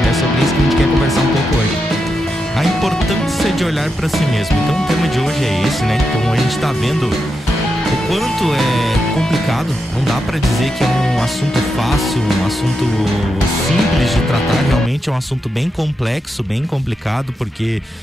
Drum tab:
CC |x-x-x-x-|x-------|--------|--------|
HH |--------|--o-o-o-|o-o-o-o-|o-o-o-o-|
SD |--o---oo|--o---o-|--o---o-|--o---o-|
FT |--------|--------|--------|--------|
BD |o--ooo--|o-------|o-------|o-------|

CC |--------|x-------|--------|--------|
HH |o-o-o-o-|--o-o-o-|o-o-o-o-|o-o-o-o-|
SD |--o---o-|--o---o-|--o---o-|--o---o-|
FT |--------|--------|--------|--------|
BD |o-------|o-------|o-------|o-------|

CC |--------|x-x-x-x-|
HH |o-o-o---|--------|
SD |--o---o-|--o---o-|
FT |-------o|--------|
BD |o-------|o--oo--o|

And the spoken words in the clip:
É sobre isso que a gente quer conversar um pouco hoje a importância de olhar para si mesmo. Então o tema de hoje é esse, né? Então a gente está vendo o quanto é complicado. Não dá para dizer que é um assunto fácil, um assunto simples de tratar. Realmente é um assunto bem complexo, bem complicado, porque